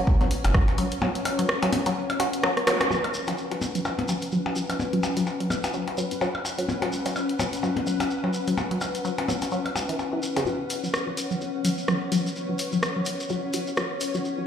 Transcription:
Already playing: C#4 B4 C#5 F#5
0.07 F#2, kick, percussion blips
0.21 F#3, closed hi-hat, percussion blips
0.31 open hi-hat
0.44 F#1, closed hi-hat, percussion blips
0.54 F#3, kick, cross-stick
0.68 closed hi-hat, percussion blips
0.78 F#3, open hi-hat
0.92 closed hi-hat
1.02 F#3, percussion blips
1.15 closed hi-hat
1.25 open hi-hat, percussion blips
1.39 F#3, closed hi-hat
1.49 cross-stick
1.62 F#3, closed hi-hat, percussion blips
1.73 open hi-hat, percussion blips
1.86 F#3, closed hi-hat, percussion blips
2.10 closed hi-hat, percussion blips
2.20 F#4, open hi-hat, percussion blips
2.33 closed hi-hat
2.43 F#3, cross-stick, percussion blips
2.57 cross-stick, closed hi-hat
2.67 F#3, cross-stick, open hi-hat, zap
2.81 cross-stick, closed hi-hat, percussion blips
2.91 F#1 F#3 C#4 B4, percussion blips, shekere
3.04 closed hi-hat, percussion blips
3.14 C#2, shekere
3.27 F#3, closed hi-hat, percussion blips, shekere
3.32 B4
3.38 shekere
3.51 F#3, closed hi-hat, percussion blips
3.61 F#1, percussion blips, shekere
3.75 F#3 F#5, closed hi-hat, shekere
3.85 F#2, percussion blips, shekere
3.99 closed hi-hat, percussion blips
4.08 F#3, percussion blips, shekere
4.22 F#1, closed hi-hat, shekere
4.32 F#3, shekere
4.46 percussion blips
4.56 F#3, shekere
4.70 closed hi-hat, percussion blips, shekere
4.80 F#1, percussion blips, shekere
4.93 F#3, closed hi-hat
5.03 C#2, percussion blips, shekere
5.17 F#3, closed hi-hat, shekere
5.27 percussion blips, shekere
5.40 F#3, closed hi-hat
5.50 F#1, percussion blips, shekere
5.64 closed hi-hat, percussion blips, shekere
5.74 F#1 F#3, shekere
5.88 closed hi-hat, percussion blips
5.98 F#3, shekere
6.11 F#2, closed hi-hat, shekere
6.21 F#3, percussion blips, shekere
6.35 percussion blips
6.45 percussion blips, shekere
6.58 F#3, closed hi-hat, shekere
6.69 F#1, percussion blips, shekere
6.82 F#3, closed hi-hat, percussion blips
6.92 C#2, shekere
7.06 F#3, closed hi-hat, percussion blips, shekere
7.16 percussion blips, shekere
7.29 closed hi-hat
7.39 F#1 F#3, percussion blips, shekere
7.53 closed hi-hat, shekere
7.63 F#2 F#3, percussion blips, shekere
7.77 closed hi-hat, percussion blips
7.87 F#3, shekere
8.00 F#1, closed hi-hat, percussion blips, shekere
8.11 shekere
8.24 F#3, percussion blips
8.33 shekere
8.47 F#3, closed hi-hat, shekere
8.57 F#1, percussion blips, shekere
8.71 F#3, closed hi-hat
8.81 C#2, percussion blips, shekere
8.95 closed hi-hat, shekere
9.05 F#3, shekere
9.18 closed hi-hat, percussion blips
9.28 F#1 F#3, percussion blips, shekere
9.42 closed hi-hat, percussion blips, shekere
9.51 F#3, shekere
9.66 closed hi-hat, percussion blips
9.76 C#2, percussion blips, shekere
9.89 E3, closed hi-hat, shekere
9.99 percussion blips, shekere
10.13 E3
10.22 shekere
10.36 F#2 C#3, closed hi-hat, percussion blips, shekere
10.46 F#1 F#3 C#5, shekere
10.70 C#2, open hi-hat, shekere
10.84 F#3, shekere
10.94 cross-stick, shekere
11.07 F#3
11.17 F#1, open hi-hat, shekere
11.31 F#3, shekere
11.41 F#2, shekere
11.65 F#3, open hi-hat, shekere
11.78 F#1, shekere
11.88 F#3, cross-stick, shekere
12.12 F#3, open hi-hat, shekere
12.26 shekere
12.36 F#1, shekere
12.49 F#3
12.59 C#2, open hi-hat, shekere
12.72 F#3, shekere
12.83 cross-stick, shekere
12.96 F#3
13.05 F#1, open hi-hat, shekere
13.20 shekere
13.29 F#1 F#3, shekere
13.53 F#3, open hi-hat, shekere
13.67 F#2, shekere
13.77 F#3, cross-stick, shekere
14.00 open hi-hat, shekere
14.14 F#3, shekere
14.25 F#1, shekere
14.38 F#3

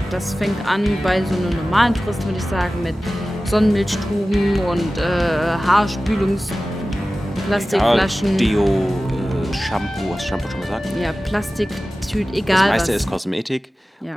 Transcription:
Already playing: G2
0.00 G1
0.21 open hi-hat
0.41 D1 D2, snare, open hi-hat
0.63 muted fingered electric bass stroke, muted overdriven electric guitar stroke, open hi-hat
0.85 D2 D3, kick, open hi-hat
1.07 G1 G2, kick, open hi-hat
1.30 snare, open hi-hat
1.51 D1 D2, kick, open hi-hat
1.74 open hi-hat
1.95 G1 G2, kick, open hi-hat
2.19 snare
2.38 F1 F2, mid tom
2.50 floor tom
2.60 D1 D2, kick, open hi-hat
2.81 D1 D2, open hi-hat
3.03 F1 F2, snare, open hi-hat
3.26 open hi-hat
3.46 G1 G2, kick, open hi-hat
3.70 open hi-hat
3.89 D1 D2, snare, open hi-hat
4.12 muted overdriven electric guitar stroke, muted fingered electric bass stroke, open hi-hat
4.33 D2 D3, kick, open hi-hat
4.55 G1 G2, kick, open hi-hat
4.76 snare, open hi-hat
4.98 D1 D2, kick, open hi-hat
5.19 C2 C3, kick, open hi-hat
5.42 open hi-hat
5.63 snare, open hi-hat
5.84 open hi-hat
6.06 D1 D2, kick, open hi-hat
6.28 D1 D2, open hi-hat
6.48 F1 F2, snare, open hi-hat
6.72 open hi-hat
6.92 G1 G2, kick, open hi-hat
7.14 open hi-hat
7.36 D1 D2, snare, open hi-hat
7.57 muted overdriven electric guitar stroke, muted fingered electric bass stroke, open hi-hat
7.79 D2 D3, kick, open hi-hat
8.01 G1 G2, kick, open hi-hat
8.24 snare, open hi-hat
8.45 D1 D2, kick, open hi-hat
8.66 C2 C3, kick, open hi-hat
8.89 open hi-hat
9.10 kick
9.31 mid tom
9.43 snare
9.53 D1 A5, kick, crash
9.73 D1 G5, closed hi-hat
9.95 D1 F5, snare, closed hi-hat
10.17 D1 D5, closed hi-hat
10.29 kick
10.39 C2 C5, kick, closed hi-hat
10.62 D1 D5, closed hi-hat
10.83 C2, snare, closed hi-hat
11.05 D1, kick, closed hi-hat
11.26 D1, kick, closed hi-hat
11.48 D1, closed hi-hat
11.69 D1, snare, closed hi-hat
11.90 D1, closed hi-hat
12.02 kick
12.13 C2, kick, closed hi-hat
12.33 D1, closed hi-hat
12.54 C2, snare, closed hi-hat
12.78 D1, kick, closed hi-hat
13.00 C2, kick, closed hi-hat

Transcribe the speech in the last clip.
Das fängt an bei so einem normalen Touristen, würde ich sagen, mit Sonnenmilchtuben und äh, Haarspülungs Plastikflaschen. Deo, äh, Shampoo, hast du Shampoo schon gesagt? Ja, Plastiktüte, egal. Das meiste was. ist Kosmetik ja.